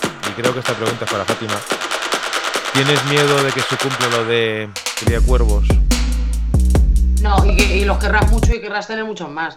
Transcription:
0.04 kick, clap, closed hi-hat
0.25 clap, closed hi-hat
0.46 kick, clap, closed hi-hat
0.67 clap, closed hi-hat
0.88 kick, clap, closed hi-hat
1.09 clap, closed hi-hat
1.30 kick, clap, closed hi-hat
1.51 clap, closed hi-hat
1.56 closed hi-hat
1.62 closed hi-hat
1.67 closed hi-hat
1.72 kick, clap, closed hi-hat
1.83 clap
1.93 clap, closed hi-hat
2.04 clap
2.13 kick, clap, closed hi-hat
2.25 clap
2.35 clap, closed hi-hat
2.46 clap
2.55 kick, clap, closed hi-hat
2.66 clap
2.76 clap, closed hi-hat
2.87 clap
2.97 kick, clap, closed hi-hat
3.08 clap
3.18 clap, closed hi-hat
3.24 closed hi-hat
3.29 clap, closed hi-hat
3.34 closed hi-hat
3.39 kick, clap, closed hi-hat
3.50 clap
3.60 clap, closed hi-hat
3.71 clap
3.81 kick, clap, closed hi-hat
3.92 clap
4.02 clap, closed hi-hat
4.13 clap
4.76 snare
4.86 snare
4.97 snare
5.07 808-style bass A1, kick, closed hi-hat, crash
5.28 closed hi-hat
5.49 closed hi-hat
5.70 kick, closed hi-hat
5.91 snare, closed hi-hat
6.12 closed hi-hat
6.33 closed hi-hat
6.54 808-style bass B1, closed hi-hat
6.60 closed hi-hat
6.65 closed hi-hat
6.70 closed hi-hat
6.75 kick, closed hi-hat
6.96 closed hi-hat
7.17 closed hi-hat
7.38 kick, closed hi-hat
7.49 cross-stick
7.59 snare, closed hi-hat
7.80 closed hi-hat
8.01 closed hi-hat
8.22 808-style bass E1, kick, closed hi-hat
8.27 closed hi-hat
8.33 closed hi-hat
8.38 closed hi-hat
8.43 kick, closed hi-hat

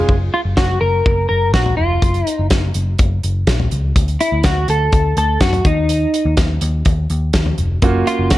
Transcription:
Already playing: grand piano C#3 G#3 C#4 F4 G#4
0.09 picked electric bass F#1, kick
0.34 clean electric guitar F4
0.45 picked electric bass F#1
0.57 picked electric bass F#1, clean electric guitar F#4, kick, snare
0.81 picked electric bass F#1, clean electric guitar A#4
1.06 picked electric bass F#1, kick
1.29 picked electric bass F#1, clean electric guitar A#4
1.54 picked electric bass A#1, clean electric guitar F#4, kick, snare
1.66 floor tom
1.77 picked electric bass F1, clean electric guitar F4
2.02 picked electric bass F#1, kick, closed hi-hat
2.14 closed hi-hat
2.27 clean electric guitar D#4, closed hi-hat
2.39 picked electric bass F#1
2.50 picked electric bass F#1, kick, snare, closed hi-hat
2.74 picked electric bass F#1, closed hi-hat
2.98 picked electric bass F#1, kick, closed hi-hat
3.23 picked electric bass F#1, closed hi-hat
3.47 picked electric bass A#1, kick, snare, closed hi-hat
3.60 floor tom
3.71 picked electric bass C#2, closed hi-hat
3.96 picked electric bass D2, kick, closed hi-hat
4.08 closed hi-hat
4.20 clean electric guitar E4, closed hi-hat
4.32 picked electric bass D2
4.44 picked electric bass D2, clean electric guitar F#4, kick, snare, closed hi-hat
4.68 picked electric bass D2, clean electric guitar A4, closed hi-hat
4.92 picked electric bass D2, kick, closed hi-hat
5.17 picked electric bass D2, clean electric guitar A4, closed hi-hat
5.40 picked electric bass F#2, clean electric guitar F#4, kick, snare, closed hi-hat
5.53 closed hi-hat, floor tom
5.65 picked electric bass D#2, clean electric guitar D#4, kick, closed hi-hat
5.89 closed hi-hat
6.14 closed hi-hat
6.25 picked electric bass D#2
6.37 picked electric bass D#2, kick, snare, closed hi-hat
6.61 picked electric bass D#2, closed hi-hat
6.85 picked electric bass D#2, kick, closed hi-hat
7.10 picked electric bass D#2, closed hi-hat
7.33 picked electric bass D#2, kick, snare, closed hi-hat
7.46 floor tom
7.58 picked electric bass F1, closed hi-hat
7.82 picked electric bass F#1, grand piano A#3 C#4 F4 F#4, kick, closed hi-hat
8.07 clean electric guitar F4, closed hi-hat
8.19 picked electric bass F#1
8.30 picked electric bass F#1, clean electric guitar F#4, kick, snare, closed hi-hat

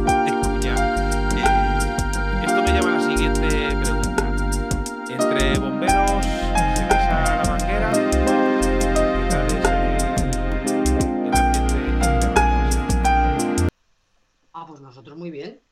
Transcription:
Already playing: tine electric piano A#3 D4 F4 G4, analog synth pad F4 A#4 F5 G5
0.06 tine electric piano A#3 D4 F4, grand piano G5, kick, closed hi-hat, high bongo, cabasa
0.10 tine electric piano G4
0.28 cabasa
0.42 sub bass G1, kick, high bongo, cabasa
0.62 closed hi-hat, cabasa
0.76 grand piano F5, closed hi-hat, cabasa
0.96 sub bass G1, high bongo, cabasa
1.12 cabasa
1.30 closed hi-hat, high bongo, high conga, low conga, cabasa
1.43 sub bass G1, grand piano G5, cross-stick, closed hi-hat, cabasa
1.65 high conga
1.80 high bongo, cabasa
1.98 sub bass G1, kick, closed hi-hat, high conga, cabasa
2.13 closed hi-hat, high bongo, cabasa
2.32 low conga
2.46 tine electric piano A#3 D4 F4 G4, grand piano F5, cabasa
2.66 sub bass D2, closed hi-hat, high bongo, cabasa
2.79 tine electric piano A#3 D4 F4, closed hi-hat, cabasa
2.84 tine electric piano G4
3.01 high bongo, cabasa
3.16 sub bass G1, cabasa
3.35 closed hi-hat, cabasa
3.50 closed hi-hat, high bongo, cabasa
3.69 sub bass G1, cabasa
3.84 high bongo, cabasa
4.03 kick, closed hi-hat, high conga, low conga, cabasa
4.18 sub bass G1, cross-stick, closed hi-hat, cabasa
4.37 high bongo, high conga, cabasa
4.52 cabasa
4.71 sub bass G1, kick, closed hi-hat, high bongo, high conga, cabasa
4.86 closed hi-hat, cabasa
5.06 cabasa
5.18 tine electric piano A#3 D4 F4 G4, grand piano D#5, high bongo, cabasa
5.39 sub bass G1, closed hi-hat, cabasa
5.51 analog synth pad F3 C4 D#4 F4, tine electric piano G#3 C4 D#4, kick
5.55 tine electric piano G3, closed hi-hat, cabasa
5.87 sub bass F1, grand piano G5, kick, high bongo, cabasa
6.08 closed hi-hat, cabasa
6.22 closed hi-hat, high bongo, cabasa
6.42 sub bass F1
6.55 grand piano G#5, mid tom, cabasa
6.76 closed hi-hat, high bongo, low conga, cabasa
6.90 sub bass F1, grand piano G5, cross-stick, closed hi-hat, cabasa
7.10 mid tom, high bongo, high conga
7.24 grand piano F5, cabasa
7.43 sub bass F1, kick, closed hi-hat, high conga, low conga, cabasa
7.58 closed hi-hat, high bongo, cabasa
7.79 mid tom
7.91 tine electric piano G#3 C4 D#4 G4, grand piano D#5, high bongo, cabasa
8.12 sub bass C2, closed hi-hat, cabasa
8.25 tine electric piano G#3 C4 D#4, grand piano C5, closed hi-hat, cabasa
8.29 tine electric piano G4
8.46 high bongo
8.61 sub bass F1, cabasa
8.80 closed hi-hat, high bongo, cabasa
8.95 grand piano D#5, closed hi-hat, cabasa
9.14 sub bass F1
9.30 mid tom, high bongo, cabasa
9.49 closed hi-hat, low conga, cabasa
9.63 sub bass F1, grand piano F5, cross-stick, closed hi-hat, high bongo, cabasa
9.83 high conga
9.99 cabasa
10.16 sub bass F1, kick, closed hi-hat, mid tom, high bongo, high conga, cabasa
10.33 closed hi-hat, cabasa
10.52 high bongo
10.64 tine electric piano G#3 C4 D#4 G4, cabasa
10.85 sub bass C2, closed hi-hat, cabasa
10.96 tine electric piano G#3 C4 D4, kick
11.01 analog synth pad D3 G#3 A#3, tine electric piano F4, closed hi-hat, high bongo, cabasa
11.32 sub bass A#1, grand piano G5, kick, high bongo, cabasa
11.54 closed hi-hat, cabasa
11.69 closed hi-hat, cabasa
11.87 sub bass A#1, high bongo
12.01 grand piano F5, mid tom, cabasa
12.22 closed hi-hat, high bongo, low conga, cabasa
12.36 sub bass A#1, grand piano G#5, cross-stick, closed hi-hat, cabasa
12.56 mid tom, high conga
12.71 high bongo, cabasa
12.89 sub bass A#1, kick, closed hi-hat, high conga, low conga, cabasa
13.04 grand piano G5, closed hi-hat, high bongo, cabasa
13.24 mid tom
13.36 tine electric piano G#3 C4 D4 F4, cabasa
13.57 sub bass F2, closed hi-hat, high bongo, cabasa

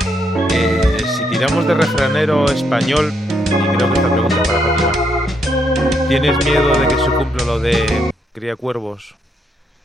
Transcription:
0.01 tonewheel organ F#2, kick, ride
0.06 tonewheel organ A4
0.35 hollow-body jazz guitar F#3 C#4 E4 A4, tonewheel organ C#5
0.49 tonewheel organ E2, kick, hi-hat pedal, ride
0.53 tonewheel organ E5
0.82 tonewheel organ E2 D5, kick, ride
0.99 tonewheel organ B2, kick, ride
1.03 tonewheel organ D#5
1.33 tonewheel organ C#5, snare
1.48 tonewheel organ A2 A4, hollow-body jazz guitar A3 C#4 D#4, kick, hi-hat pedal, ride
1.82 tonewheel organ B4, snare, ride
1.98 tonewheel organ G#2 C5, kick, ride
2.32 hollow-body jazz guitar F3 C4 D#4
2.47 tonewheel organ C3, kick, hi-hat pedal, ride
2.81 snare, ride
2.96 tonewheel organ G#2, kick, ride
3.29 hollow-body jazz guitar F3 D#4, ride
3.46 tonewheel organ G2, kick, hi-hat pedal, ride
3.51 tonewheel organ C#4 F4 G#4 C#5
3.79 ride
3.95 tonewheel organ F2, hollow-body jazz guitar F3 B3 D#4 G#4, kick, ride
4.29 tonewheel organ D#4 G#4 B4 D#5, snare
4.44 tonewheel organ D#2, kick, hi-hat pedal, ride
4.49 tonewheel organ F4 G#4 B4 F5
4.78 snare, ride
4.94 tonewheel organ A#1, kick, ride
5.27 snare
5.43 tonewheel organ D2 C5, kick, hi-hat pedal, ride
5.47 tonewheel organ C4
5.76 hollow-body jazz guitar D#3 A#3 C#4 F#4, ride
5.92 tonewheel organ D#2, kick, ride
6.27 tonewheel organ C#4 F#4 A#4 C#5
6.41 tonewheel organ A#1, kick, hi-hat pedal, ride
6.45 tonewheel organ D#4 F#4 A#4 D#5
6.74 hollow-body jazz guitar D#3 A#3 C#4 F#4, ride
6.90 tonewheel organ C2, kick, ride
7.39 tonewheel organ C#2, kick, hi-hat pedal, ride
7.72 tonewheel organ G#4, snare, ride
7.88 tonewheel organ D#2 F#4, hollow-body jazz guitar A#3 C4, kick, ride

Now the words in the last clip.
eh, si tiramos de refranero español, y creo que esta pregunta es para Fátima, ¿tienes miedo de que se cumpla lo de cría cuervos?